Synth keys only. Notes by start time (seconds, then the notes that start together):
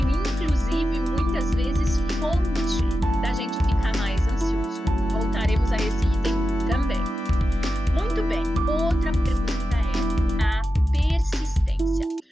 Already playing: D6
0.72 E4
1.18 D6
2.56 E4
3.02 A5
4.41 E4
4.87 A5
6.25 E4
6.72 D6
8.10 E4
8.56 D6
9.95 E4
10.41 A5
11.79 E4